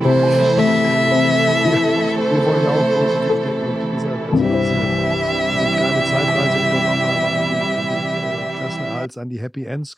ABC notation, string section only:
X:1
M:4/4
L:1/8
Q:1/4=51
K:C
V:1 name="String section" clef=bass
[C,E,A,EA]8 | [C,E,G,EG]8 |]